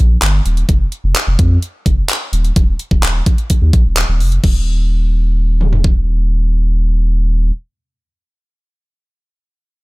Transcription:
0.00 0.17 A#1 loud
0.22 0.41 G1 loud
0.22 clap loud
0.22 closed hi-hat medium
0.46 0.64 D#1 medium
0.46 closed hi-hat medium
0.57 closed hi-hat medium
0.69 0.88 F1 loud
0.69 kick loud
0.69 closed hi-hat medium
0.92 closed hi-hat medium
1.04 1.13 F1 loud
1.15 clap loud
1.15 closed hi-hat medium
1.27 1.37 F1 loud
1.39 1.58 F2 loud
1.39 kick loud
1.39 closed hi-hat medium
1.62 closed hi-hat loud
1.86 2.05 F1 medium
1.86 kick loud
1.86 closed hi-hat medium
2.09 clap loud
2.09 closed hi-hat medium
2.33 2.51 D#1 loud
2.33 closed hi-hat medium
2.45 closed hi-hat medium
2.56 2.75 D#1 loud
2.56 kick loud
2.56 closed hi-hat medium
2.79 closed hi-hat medium
2.91 3.01 D#1 loud
2.91 kick medium
3.03 3.22 D#1 loud
3.03 clap loud
3.03 closed hi-hat medium
3.26 kick loud
3.26 closed hi-hat medium
3.38 closed hi-hat medium
3.50 kick medium
3.50 closed hi-hat medium
3.61 3.71 D#2 loud
3.73 3.83 A#1 medium
3.73 kick loud
3.73 closed hi-hat medium
3.85 4.04 D#1 medium
3.97 clap loud
3.97 closed hi-hat medium
4.08 4.22 D#1 medium
4.20 4.39 F1 loud
4.20 open hi-hat medium
4.32 closed hi-hat medium
4.44 7.51 D#1 loud
4.44 kick loud
4.44 crash medium
5.61 mid tom medium
5.73 floor tom medium
5.84 kick medium

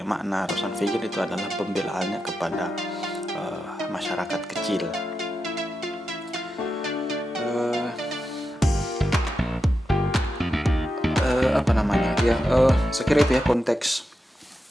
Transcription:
0.48 2.48 G3 medium
0.48 2.48 A#3 medium
0.48 2.48 F4 medium
0.48 0.60 F4 medium
0.48 0.60 F5 loud
0.87 0.99 G4 medium
0.87 0.98 G5 medium
1.12 1.24 G4 medium
1.12 1.24 G5 medium
1.38 1.49 F4 medium
1.38 1.49 F5 medium
1.50 1.73 F4 medium
1.50 1.73 F5 medium
1.76 1.88 G4 medium
1.76 1.87 G5 medium
2.01 2.13 F4 medium
2.01 2.13 F5 medium
2.27 2.38 G4 medium
2.27 2.38 G5 medium
2.52 4.51 G3 medium
2.52 4.52 D#4 medium
2.52 4.52 F4 medium
2.78 2.89 F4 medium
2.78 2.89 F5 medium
3.03 3.26 F4 medium
3.03 3.26 F5 medium
3.28 3.40 G4 medium
3.28 3.40 G5 medium
3.79 4.02 D#4 medium
3.79 4.02 D#5 medium
4.05 4.17 F4 medium
4.05 4.16 F5 medium
4.30 4.42 D4 medium
4.30 4.41 D5 medium
4.55 6.55 A3 medium
4.55 6.55 C#4 medium
4.55 6.55 E4 medium
4.55 4.67 E4 medium
4.55 4.67 E5 loud
4.94 5.05 F4 medium
4.94 5.05 F5 medium
5.19 5.31 F4 medium
5.19 5.30 F5 medium
5.45 5.56 E4 medium
5.45 5.56 E5 medium
5.57 5.80 E4 medium
5.57 5.80 E5 medium
5.82 5.94 F4 medium
5.82 5.94 F5 medium
6.08 6.20 E4 medium
6.08 6.19 E5 medium
6.33 6.45 F4 medium
6.33 6.45 F5 medium
6.58 8.58 A3 medium
6.58 8.58 D4 medium
6.58 8.58 F#4 medium
6.84 6.96 D4 medium
6.84 6.96 D5 medium
7.10 7.33 D4 medium
7.10 7.32 D5 medium
7.35 7.47 F#4 medium
7.35 7.46 F#5 medium
7.73 7.85 F4 medium
7.73 7.84 F5 medium
7.98 8.10 D4 soft
7.98 8.10 D5 medium
8.11 8.48 D4 medium
8.11 8.47 D5 medium
8.62 8.80 G1 loud
8.62 9.22 A#3 medium
8.62 9.22 F4 medium
8.62 9.22 G4 medium
8.62 kick loud
8.62 crash medium
9.00 9.09 G1 medium
9.13 kick loud
9.13 clap loud
9.26 clap medium
9.39 9.57 A#1 medium
9.64 kick loud
9.89 10.07 G1 medium
9.89 10.34 A#3 medium
9.89 10.34 F4 medium
9.89 10.34 G4 loud
10.15 10.24 G2 loud
10.15 kick loud
10.15 clap loud
10.40 10.49 F2 medium
10.53 10.62 D2 medium
10.65 10.84 D#2 loud
10.65 11.25 D#4 medium
10.65 11.26 F4 medium
10.65 11.26 G4 medium
10.65 kick loud
11.04 11.13 D#2 medium
11.17 kick loud
11.17 clap loud
11.29 clap medium
11.42 11.60 D2 medium
11.67 11.85 C2 medium
11.67 kick loud
11.92 12.11 A#1 medium
11.92 12.38 D#4 medium
11.92 12.38 F4 medium
11.92 12.38 G4 loud
12.18 kick loud
12.18 clap loud
12.31 12.40 D2 medium
12.44 12.53 F1 medium
12.56 12.65 G1 medium
12.69 12.87 A1 loud
12.69 13.29 C#4 medium
12.69 13.29 E4 medium
12.69 13.29 A4 medium
12.69 kick loud
13.07 13.16 A1 loud
13.20 kick loud
13.20 clap loud
13.33 clap medium
13.45 13.54 A#1 medium

